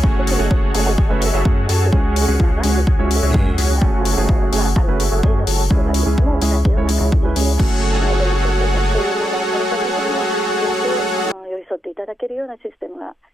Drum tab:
CC |--------|--------|--------|--------|
HH |-o-o-o-o|-o-o-o-o|-o-o-o-o|-o-o-o-o|
BD |o-o-o-o-|o-o-o-o-|o-o-o-o-|o-o-o-o-|

CC |x-------|--------|
HH |--------|--------|
BD |o-------|--------|